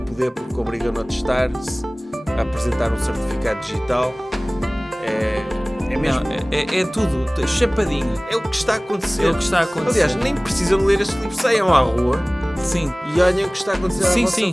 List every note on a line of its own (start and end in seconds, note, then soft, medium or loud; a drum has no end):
0.00 0.10 A3 medium
0.00 0.10 C4 medium
0.00 0.10 F4 medium
0.00 0.11 G4 loud
0.07 high conga medium
0.21 0.31 C5 medium
0.21 shaker medium
0.36 0.76 A3 medium
0.36 0.76 C4 medium
0.36 0.76 F4 medium
0.36 0.77 G4 medium
0.36 0.45 A4 medium
0.36 cross-stick loud
0.36 high conga medium
0.36 shaker medium
0.50 kick loud
0.50 shaker medium
0.66 0.75 G4 medium
0.66 high conga medium
0.80 1.02 E1 medium
0.80 1.07 A3 medium
0.80 1.07 C4 medium
0.80 1.07 F4 medium
0.80 0.89 F4 medium
0.80 1.07 G4 medium
0.80 cross-stick medium
0.80 low conga medium
0.80 shaker medium
0.95 cross-stick medium
0.95 shaker medium
1.09 1.53 D1 loud
1.09 2.18 A3 medium
1.09 2.18 C4 medium
1.09 2.18 D4 medium
1.09 2.18 F4 loud
1.09 kick medium
1.09 shaker medium
1.25 1.33 A4 medium
1.25 high conga soft
1.38 kick medium
1.38 shaker soft
1.54 1.63 G4 medium
1.54 high conga medium
1.54 shaker medium
1.68 kick medium
1.68 cross-stick medium
1.68 low conga medium
1.68 shaker medium
1.84 1.92 A4 medium
1.98 shaker medium
2.13 2.22 D5 medium
2.13 high conga medium
2.13 shaker medium
2.27 3.11 C2 loud
2.27 2.46 G3 medium
2.27 2.46 C4 medium
2.27 2.74 C4 medium
2.27 2.46 E4 medium
2.27 4.31 G4 medium
2.27 2.46 G4 loud
2.27 4.31 C5 medium
2.27 4.31 E5 medium
2.27 2.36 E5 medium
2.27 8.99 C6 loud
2.27 kick loud
2.27 impact medium
2.27 shaker medium
2.43 high conga medium
2.56 2.66 D5 medium
2.56 shaker medium
2.71 3.12 G3 medium
2.71 3.12 C4 medium
2.71 3.18 D4 loud
2.71 3.12 E4 medium
2.71 3.12 G4 medium
2.71 2.80 C5 medium
2.71 cross-stick loud
2.71 high conga medium
2.71 shaker medium
2.85 kick loud
2.85 shaker medium
3.02 3.16 A4 medium
3.02 high conga medium
3.15 3.48 G1 medium
3.15 3.42 G3 medium
3.15 3.42 C4 medium
3.15 3.45 C4 medium
3.15 3.42 E4 medium
3.15 3.42 G4 medium
3.15 3.25 G4 medium
3.15 low conga medium
3.15 shaker medium
3.30 cross-stick medium
3.30 shaker medium
3.45 3.66 E4 loud
3.45 shaker medium
3.60 high conga medium
3.68 3.76 A4 medium
3.74 4.33 G4 loud
3.74 3.84 A4 medium
3.74 kick loud
3.74 shaker medium
3.89 high conga medium
3.89 shaker medium
4.03 cross-stick medium
4.03 low conga medium
4.03 shaker medium
4.19 4.28 G4 medium
4.32 4.76 F1 loud
4.32 4.60 G3 medium
4.32 4.60 A3 medium
4.32 4.60 C4 medium
4.32 4.60 F4 loud
4.32 5.78 A4 medium
4.32 5.78 F5 medium
4.32 5.78 G5 medium
4.32 cross-stick loud
4.32 clap loud
4.32 shaker medium
4.48 4.57 A4 medium
4.48 high conga medium
4.48 shaker medium
4.62 4.81 G3 loud
4.62 4.81 A3 medium
4.62 4.81 C4 medium
4.62 4.81 F4 loud
4.62 5.10 F4 loud
4.62 4.72 D5 medium
4.62 kick loud
4.62 shaker medium
4.78 high conga medium
4.92 5.01 C5 medium
4.92 shaker medium
5.07 5.47 G3 medium
5.07 5.47 A3 medium
5.07 5.47 C4 medium
5.07 5.22 D4 loud
5.07 5.47 F4 medium
5.07 5.16 A4 medium
5.07 cross-stick loud
5.07 high conga medium
5.07 shaker medium
5.20 5.76 C4 loud
5.20 kick loud
5.20 shaker medium
5.37 5.51 G4 medium
5.37 high conga medium
5.50 5.72 E1 medium
5.50 5.77 G3 medium
5.50 5.77 A3 medium
5.50 5.78 C4 medium
5.50 5.78 F4 medium
5.50 5.60 F4 medium
5.50 cross-stick loud
5.50 shaker medium
5.66 cross-stick medium
5.66 shaker medium
5.79 6.23 D1 loud
5.79 6.88 F3 loud
5.79 6.88 A3 medium
5.79 6.88 C4 medium
5.79 6.65 C4 medium
5.79 6.89 D4 loud
5.79 6.96 A4 medium
5.79 6.96 D5 medium
5.79 6.96 F5 medium
5.79 kick loud
5.79 shaker medium
5.96 6.04 A4 medium
5.96 high conga medium
6.09 kick loud
6.09 shaker medium
6.25 6.33 G4 medium
6.25 high conga medium
6.25 shaker medium
6.38 kick loud
6.38 cross-stick medium
6.38 low conga medium
6.38 shaker medium
6.55 6.63 A4 medium
6.68 clap loud
6.68 shaker medium
6.83 6.92 D5 medium
6.83 high conga medium
6.83 shaker medium
6.97 7.82 C2 loud
6.97 7.16 E3 medium
6.97 7.16 G3 medium
6.97 7.16 C4 medium
6.97 7.40 C4 loud
6.97 7.16 E4 loud
6.97 9.01 G4 medium
6.97 10.47 C5 medium
6.97 9.01 E5 medium
6.97 7.07 E5 medium
6.97 kick loud
6.97 shaker medium
7.13 high conga medium
7.27 7.36 D5 medium
7.27 shaker medium
7.42 7.82 E3 medium
7.42 7.82 G3 medium
7.42 7.82 C4 medium
7.42 7.89 D4 loud
7.42 7.82 E4 medium
7.42 7.51 C5 medium
7.42 cross-stick loud
7.42 high conga medium
7.42 shaker medium
7.56 kick loud
7.56 shaker medium
7.72 7.80 A4 medium
7.72 high conga medium
7.85 8.19 G1 loud
7.85 8.13 E3 medium
7.85 8.13 G3 medium
7.85 8.13 C4 medium
7.85 8.18 C4 medium
7.85 8.13 E4 medium
7.85 7.95 G4 medium
7.85 low conga medium
7.85 shaker medium
8.01 cross-stick medium
8.01 shaker medium
8.15 8.47 E4 loud
8.15 shaker medium
8.31 high conga medium
8.44 9.04 G4 loud
8.44 8.54 A4 medium
8.44 kick loud
8.44 shaker soft
8.60 high conga medium
8.60 shaker medium
8.73 cross-stick medium
8.73 low conga medium
8.73 shaker medium
8.90 8.98 G4 medium
9.03 9.47 F1 loud
9.03 9.30 G3 loud
9.03 9.30 A3 medium
9.03 9.31 C4 medium
9.03 9.31 F4 loud
9.03 10.49 G4 medium
9.03 11.65 G5 medium
9.03 10.49 A5 medium
9.03 cross-stick loud
9.03 clap loud
9.03 shaker medium
9.19 9.28 A4 medium
9.19 high conga medium
9.19 shaker medium
9.32 9.51 G3 medium
9.32 9.51 A3 medium
9.32 9.52 C4 medium
9.32 9.52 F4 loud
9.32 9.80 F4 loud
9.32 9.42 D5 medium
9.32 kick loud
9.32 shaker medium
9.49 high conga medium
9.62 9.72 C5 medium
9.62 open hi-hat medium
9.62 shaker medium
9.77 10.17 G3 medium
9.77 10.17 A3 medium
9.77 10.18 C4 medium
9.77 10.24 D4 loud
9.77 10.18 F4 medium
9.77 9.86 A4 medium
9.77 cross-stick loud
9.77 high conga medium
9.77 shaker medium
9.91 kick loud
9.91 shaker medium
10.08 10.16 G4 medium
10.08 high conga medium
10.21 10.43 E1 medium
10.21 10.48 G3 medium
10.21 10.48 A3 medium
10.21 10.48 C4 medium
10.21 11.10 E4 loud
10.21 10.48 F4 medium
10.21 10.31 F4 medium
10.21 cross-stick medium
10.21 clap loud
10.21 mid tom loud
10.21 shaker medium
10.36 cross-stick medium
10.36 mid tom medium
10.36 shaker medium
10.50 10.94 D1 loud
10.50 11.59 F3 medium
10.50 11.59 A3 medium
10.50 11.59 C4 medium
10.50 11.59 D4 loud
10.50 11.67 A4 medium
10.50 11.67 D5 medium
10.50 11.67 C6 medium
10.50 kick medium
10.50 shaker medium
10.66 10.78 D4 medium
10.66 10.78 F4 medium
10.66 10.78 A4 medium
10.66 10.75 A4 medium
10.66 high conga medium
10.80 kick loud
10.80 open hi-hat medium
10.80 shaker medium
10.95 11.04 G4 medium
10.95 high conga medium
10.95 shaker medium
11.09 11.28 D4 loud
11.09 11.28 F4 loud
11.09 11.28 A4 loud
11.09 kick loud
11.09 cross-stick medium
11.09 low conga medium
11.09 shaker medium
11.25 11.33 A4 medium
11.39 clap loud
11.39 shaker medium
11.54 11.63 D5 medium
11.54 high conga medium
11.54 shaker medium
11.68 12.52 C2 loud
11.68 11.87 E3 medium
11.68 11.87 G3 medium
11.68 11.87 C4 medium
11.68 12.15 C4 medium
11.68 11.87 E4 loud
11.68 13.72 G4 medium
11.68 13.72 C5 medium
11.68 13.72 E5 medium
11.68 11.78 E5 medium
11.68 14.48 C6 loud
11.68 kick loud
11.68 shaker medium
11.84 high conga medium
11.98 12.07 D5 medium
11.98 shaker medium
12.12 12.53 E3 medium
12.12 12.53 G3 medium
12.12 12.53 C4 medium
12.12 12.57 D4 loud
12.12 12.53 E4 medium
12.12 12.22 C5 medium
12.12 cross-stick loud
12.12 high conga medium
12.12 shaker medium
12.26 kick loud
12.26 shaker medium
12.43 12.51 A4 medium
12.43 high conga medium
12.56 12.89 G1 loud
12.56 12.83 E3 medium
12.56 12.83 G3 medium
12.56 12.83 C4 medium
12.56 12.88 C4 medium
12.56 12.84 E4 medium
12.56 12.66 G4 medium
12.56 low conga medium
12.56 shaker medium
12.72 cross-stick medium
12.72 shaker medium
12.86 13.18 E4 loud
12.86 shaker medium
13.01 high conga medium
13.15 13.75 G4 loud
13.15 13.25 A4 medium
13.15 kick loud
13.15 shaker medium
13.31 high conga medium
13.31 shaker medium
13.44 cross-stick medium
13.44 low conga medium
13.44 shaker medium
13.61 13.69 G4 medium
13.74 13.96 F1 loud
13.74 14.01 G3 loud
13.74 14.01 A3 medium
13.74 14.01 C4 medium
13.74 14.01 F4 loud
13.74 14.48 A4 medium
13.74 14.48 F5 medium
13.74 14.48 G5 medium
13.74 cross-stick loud
13.74 clap loud
13.74 shaker medium
13.89 13.98 A4 medium
13.89 high conga medium
13.89 shaker medium
14.03 14.22 G3 loud
14.03 14.22 A3 medium
14.03 14.22 C4 medium
14.03 14.22 F4 loud
14.03 14.46 F4 loud
14.03 14.13 D5 medium
14.03 kick loud
14.03 shaker medium
14.19 high conga medium
14.33 14.42 C5 medium
14.33 shaker medium